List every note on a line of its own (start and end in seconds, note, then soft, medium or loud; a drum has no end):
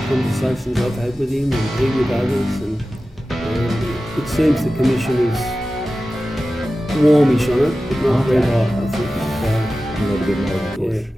0.00 0.47 G1 loud
0.00 0.49 G2 medium
0.00 0.49 D3 medium
0.00 0.49 G3 loud
0.24 open hi-hat medium
0.75 kick loud
0.75 snare loud
0.75 open hi-hat medium
1.27 open hi-hat medium
1.51 1.76 A1 loud
1.51 1.76 A2 medium
1.51 1.77 E3 loud
1.51 1.77 A3 medium
1.51 kick loud
1.51 crash loud
1.77 2.01 A1 loud
1.77 2.02 A2 loud
1.77 2.03 E3 loud
1.77 2.03 A3 loud
1.77 kick loud
2.03 2.50 G1 loud
2.03 2.53 G2 medium
2.03 2.53 D3 loud
2.03 2.54 G3 loud
2.29 open hi-hat medium
2.80 kick medium
2.92 kick medium
3.18 kick medium
3.30 3.78 E2 medium
3.30 3.80 E3 medium
3.30 3.81 B3 medium
3.30 3.81 E4 loud
3.30 kick medium
3.56 kick medium
3.69 snare medium
3.81 4.29 A1 medium
3.81 4.32 A2 medium
3.81 4.31 E3 loud
3.81 4.32 A3 loud
3.81 kick loud
3.81 open hi-hat medium
4.07 open hi-hat soft
4.30 4.56 E2 medium
4.30 4.57 E3 medium
4.30 4.58 B3 medium
4.30 4.58 E4 medium
4.30 4.58 D5 medium
4.30 kick loud
4.30 open hi-hat medium
4.55 4.82 A1 medium
4.55 4.79 A2 medium
4.55 4.79 E3 medium
4.55 4.78 E5 loud
4.55 open hi-hat soft
4.80 5.34 A2 medium
4.80 5.06 E5 medium
4.84 5.32 A1 medium
4.84 5.34 E3 medium
4.84 5.35 A3 medium
4.84 kick loud
4.84 snare loud
4.84 open hi-hat medium
5.06 5.34 G5 loud
5.06 open hi-hat medium
5.34 5.83 B1 medium
5.34 5.85 B2 medium
5.34 5.86 F#3 medium
5.34 5.86 B3 medium
5.34 5.84 F#5 loud
5.34 kick medium
5.34 open hi-hat medium
5.61 open hi-hat medium
5.85 6.34 A1 medium
5.85 6.37 A2 medium
5.85 6.36 E3 medium
5.85 6.37 A3 loud
5.85 6.12 E5 medium
5.85 kick medium
5.85 open hi-hat medium
6.12 6.64 C5 medium
6.12 open hi-hat medium
6.37 6.62 E2 medium
6.37 6.62 E3 medium
6.37 6.63 B3 medium
6.37 6.63 E4 loud
6.37 kick loud
6.37 open hi-hat medium
6.63 6.87 A1 medium
6.63 6.84 A2 medium
6.63 6.84 E3 medium
6.63 6.88 D5 medium
6.63 open hi-hat medium
6.88 7.37 A1 medium
6.88 7.38 A2 medium
6.88 7.39 E3 loud
6.88 7.40 A3 medium
6.88 7.14 E5 medium
6.88 kick loud
6.88 snare loud
6.88 open hi-hat medium
7.14 7.62 B4 medium
7.14 open hi-hat medium
7.28 snare soft
7.39 7.88 B1 medium
7.39 7.90 B2 medium
7.39 7.90 F#3 medium
7.39 7.91 B3 loud
7.39 kick loud
7.39 open hi-hat medium
7.65 open hi-hat medium
7.90 8.39 C2 medium
7.90 8.41 C3 medium
7.90 8.41 G3 loud
7.90 8.42 C4 loud
7.90 kick loud
7.90 open hi-hat medium
8.18 open hi-hat soft
8.42 8.66 G2 medium
8.42 8.67 G3 medium
8.42 8.67 D4 medium
8.42 8.68 G4 medium
8.42 8.66 D5 medium
8.42 kick loud
8.42 open hi-hat medium
8.66 8.92 C2 medium
8.66 8.88 C3 medium
8.66 8.89 G3 medium
8.66 8.93 E5 medium
8.66 open hi-hat soft
8.92 9.41 D2 medium
8.92 9.44 D3 medium
8.92 9.44 A3 medium
8.92 9.45 D4 loud
8.92 9.20 E5 medium
8.92 kick loud
8.92 snare loud
8.92 open hi-hat medium
9.19 9.43 A5 medium
9.19 open hi-hat soft
9.43 9.69 A1 medium
9.43 9.69 A2 medium
9.43 9.70 E3 medium
9.43 9.69 A3 medium
9.43 9.97 G5 loud
9.43 kick loud
9.43 open hi-hat medium
9.70 9.94 D2 medium
9.70 9.95 D3 medium
9.70 9.95 A3 medium
9.70 9.95 D4 loud
9.70 kick loud
9.70 open hi-hat medium
9.94 10.43 C2 medium
9.94 10.46 C3 loud
9.94 10.45 G3 medium
9.94 10.46 C4 loud
9.94 10.21 E5 medium
9.94 kick loud
9.94 open hi-hat medium
10.21 10.74 C5 medium
10.21 open hi-hat medium
10.46 10.71 G2 medium
10.46 10.71 G3 medium
10.46 10.71 D4 medium
10.46 10.72 G4 medium
10.46 kick loud
10.46 open hi-hat medium
10.71 10.76 C2 medium
10.71 10.76 C3 medium
10.71 10.76 G3 medium
10.71 10.76 D5 medium
10.71 open hi-hat medium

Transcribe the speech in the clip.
conversations I've had with him and he with others, and um, it, it seems the commission is warmish on it, but not red hot. I think. No. So, Need a bit more of a push.